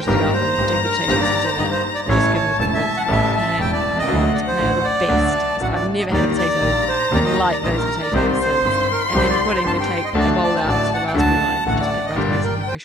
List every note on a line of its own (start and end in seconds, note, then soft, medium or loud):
0.05 0.28 G1 medium
0.05 0.29 G1 medium
0.05 0.28 G2 medium
0.05 0.29 D#3 medium
0.05 0.28 G3 medium
0.05 0.29 A#3 medium
0.05 0.29 D#4 medium
0.05 0.29 G4 medium
0.05 0.19 A#4 medium
0.05 2.10 A#5 loud
0.33 0.80 C5 medium
0.57 0.78 G1 medium
0.57 0.79 G1 soft
0.57 0.79 G2 medium
0.57 0.79 D#3 soft
0.57 0.79 G3 soft
0.57 0.79 A#3 soft
0.57 0.79 D#4 soft
0.57 0.79 G4 medium
0.57 0.79 G4 soft
0.84 0.95 A#4 medium
1.08 1.29 G1 medium
1.08 1.29 G2 medium
1.08 1.29 D#3 medium
1.08 1.29 G3 medium
1.08 1.29 A#3 medium
1.08 1.29 D#4 medium
1.08 1.29 G4 medium
1.08 1.14 C5 medium
1.21 1.44 D5 medium
1.44 1.50 C5 medium
1.57 1.79 G1 medium
1.57 1.80 G1 medium
1.57 1.79 G2 medium
1.57 1.79 D#3 soft
1.57 1.79 G3 soft
1.57 1.79 A#3 soft
1.57 1.79 D#4 soft
1.57 1.79 G4 medium
1.57 1.80 G4 soft
1.57 1.64 D#5 medium
1.71 1.82 C5 medium
1.95 2.01 D5 medium
2.07 2.28 A1 medium
2.07 2.30 A1 medium
2.07 2.30 A2 medium
2.07 2.30 C#3 medium
2.07 2.30 G3 medium
2.07 2.29 A3 medium
2.07 2.30 A3 medium
2.07 2.29 C#4 medium
2.07 2.30 E4 medium
2.07 2.29 G4 medium
2.07 2.32 C#5 medium
2.07 4.04 A5 loud
2.34 2.57 C#5 medium
2.58 2.79 E1 medium
2.58 2.80 E1 medium
2.58 2.80 E2 soft
2.58 2.80 C#3 soft
2.58 2.80 G3 soft
2.58 2.79 A3 soft
2.58 2.80 A3 soft
2.58 2.79 C#4 soft
2.58 2.80 E4 soft
2.58 2.79 G4 soft
2.58 2.65 A5 loud
2.74 2.98 E5 medium
2.97 3.02 F#5 medium
3.08 3.29 A1 medium
3.08 3.30 A2 medium
3.08 3.30 C#3 medium
3.08 3.30 G3 medium
3.08 3.29 A3 medium
3.08 3.30 A3 medium
3.08 3.30 C#4 medium
3.08 3.30 E4 medium
3.08 3.30 G4 medium
3.08 3.35 E5 medium
3.36 3.58 E5 medium
3.58 3.80 E1 medium
3.58 3.80 E2 medium
3.58 3.80 C#3 soft
3.58 3.80 G3 soft
3.58 3.80 A3 soft
3.58 3.80 C#4 soft
3.58 3.80 E4 soft
3.58 3.80 G4 medium
3.58 3.71 G5 medium
3.73 3.98 D5 medium
3.84 4.08 C2 soft
3.90 3.96 B1 soft
3.96 4.02 C2 medium
3.96 4.33 D#5 medium
4.02 4.09 C#2 medium
4.02 4.10 G5 medium
4.07 4.29 D2 medium
4.07 4.30 D2 medium
4.07 4.29 D3 medium
4.07 4.29 F#3 medium
4.07 4.30 A3 medium
4.07 4.30 D4 medium
4.07 4.30 F#4 medium
4.07 5.11 F#5 medium
4.34 4.40 D5 medium
4.47 4.86 C5 medium
4.58 4.80 A1 soft
4.58 4.81 A1 medium
4.58 4.80 A2 soft
4.58 4.80 D3 soft
4.58 4.80 F#3 soft
4.58 4.80 A3 soft
4.58 4.81 A3 soft
4.58 4.81 D4 soft
4.58 4.80 F#4 soft
4.58 4.81 F#4 soft
4.84 5.57 D5 medium
5.08 5.31 D2 medium
5.08 5.31 D3 medium
5.08 5.31 F#3 medium
5.08 5.30 A3 medium
5.08 5.31 A3 medium
5.08 5.31 D4 medium
5.08 5.31 F#4 medium
5.08 5.86 A5 medium
5.59 5.81 A1 medium
5.59 5.82 A1 soft
5.59 5.82 A2 medium
5.59 5.82 D3 soft
5.59 5.82 F#3 soft
5.59 5.82 A3 soft
5.59 5.82 D4 soft
5.59 5.82 F#4 soft
5.59 5.68 F#5 medium
5.75 5.86 D5 medium
5.99 6.05 D#5 medium
6.10 6.32 D#2 medium
6.10 6.33 D#2 medium
6.10 6.33 D#3 medium
6.10 6.33 G3 medium
6.10 6.32 A#3 medium
6.10 6.33 A#3 medium
6.10 6.33 D#4 medium
6.10 6.33 G4 medium
6.10 6.25 D5 medium
6.10 8.14 A#5 medium
6.38 6.85 D5 medium
6.61 6.83 A#1 medium
6.61 6.83 A#1 soft
6.61 6.83 A#2 soft
6.61 6.83 D#3 soft
6.61 6.83 G3 soft
6.61 6.83 A#3 soft
6.61 6.83 D#4 soft
6.61 6.83 G4 soft
6.61 6.83 G4 medium
6.88 7.11 C5 medium
7.11 7.33 D#2 medium
7.11 7.34 D#3 medium
7.11 7.34 G3 medium
7.11 7.34 A#3 medium
7.11 7.34 D#4 medium
7.11 7.34 G4 medium
7.11 7.19 D5 medium
7.25 7.36 D#5 medium
7.52 7.57 D5 medium
7.61 7.83 A#1 medium
7.61 7.85 A#1 medium
7.61 7.85 A#2 medium
7.61 7.85 D#3 soft
7.61 7.85 G3 soft
7.61 7.85 A#3 soft
7.61 7.85 D#4 soft
7.61 7.85 G4 medium
7.61 7.69 D#5 medium
7.76 7.99 A#4 medium
8.02 8.13 D5 medium
8.12 8.34 C2 medium
8.12 8.35 C2 medium
8.12 8.35 C3 medium
8.12 8.35 D#3 medium
8.12 8.35 G3 medium
8.12 8.35 C4 medium
8.12 8.35 D#4 medium
8.12 8.35 G4 medium
8.12 8.26 C5 medium
8.12 10.15 C6 loud
8.41 8.87 C5 medium
8.63 8.85 G1 medium
8.63 8.86 G1 medium
8.63 8.86 G2 medium
8.63 8.86 D#3 soft
8.63 8.86 G3 soft
8.63 8.85 C4 soft
8.63 8.86 C4 soft
8.63 8.85 D#4 soft
8.63 8.85 G4 medium
8.63 8.86 G4 soft
8.91 9.02 A#4 medium
9.14 9.35 C2 medium
9.14 9.36 C2 medium
9.14 9.36 C3 medium
9.14 9.35 D#3 medium
9.14 9.36 G3 medium
9.14 9.36 C4 medium
9.14 9.36 D#4 medium
9.14 9.36 G4 medium
9.14 9.28 C5 medium
9.30 9.40 D5 medium
9.55 9.60 C5 medium
9.64 9.85 G1 medium
9.64 9.86 G2 medium
9.64 9.85 D#3 soft
9.64 9.86 G3 soft
9.64 9.86 C4 soft
9.64 9.86 D#4 soft
9.64 9.86 G4 medium
9.64 9.72 A5 medium
9.80 10.05 G5 medium
10.05 10.10 D#5 medium
10.13 10.35 D2 medium
10.13 10.36 D2 medium
10.13 10.36 D3 medium
10.13 10.36 F#3 medium
10.13 10.36 A3 medium
10.13 10.36 D4 medium
10.13 10.36 F#4 medium
10.13 11.10 A5 medium
10.20 10.30 D5 medium
10.43 10.55 D5 medium
10.55 10.60 C5 medium
10.64 10.86 A1 medium
10.64 10.86 A2 medium
10.64 10.86 D3 soft
10.64 10.86 F#3 soft
10.64 10.86 A3 soft
10.64 10.87 A3 soft
10.64 10.87 D4 soft
10.64 10.86 F#4 soft
10.64 10.87 F#4 medium
10.68 10.90 D5 medium
10.94 11.04 F#5 medium
11.07 11.16 F5 medium
11.07 11.12 G5 medium
11.14 11.36 D2 medium
11.14 11.36 D3 medium
11.14 11.36 F#3 medium
11.14 11.36 A3 medium
11.14 11.37 A3 medium
11.14 11.37 D4 medium
11.14 11.36 F#4 medium
11.14 11.37 F#4 medium
11.14 12.14 F#5 medium
11.19 11.64 A5 medium
11.65 11.86 A1 medium
11.65 11.87 A1 medium
11.65 11.87 A2 medium
11.65 11.87 D3 soft
11.65 11.87 F#3 soft
11.65 11.87 A3 soft
11.65 11.87 D4 soft
11.65 11.87 F#4 medium
11.65 11.73 F#5 medium
11.81 12.06 D5 medium
12.06 12.17 D#5 medium
12.14 12.34 G1 medium
12.14 12.32 A#2 medium
12.14 12.32 D3 medium
12.14 12.32 G3 medium
12.14 12.33 A#3 medium
12.14 12.33 D4 medium
12.14 12.33 G4 medium
12.14 12.75 G5 medium
12.31 12.41 D5 medium
12.43 12.54 A#4 medium
12.68 12.75 C5 medium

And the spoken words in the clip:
to the garden, dig the potatoes for dinner, just give them a quick rinse, pop them in the pan in a pot, and they are the best. But I've never had a potato like those potatoes since. And then for pudding, we'd take a bowl out to the raspberry vine and just pick raspberries and have fresh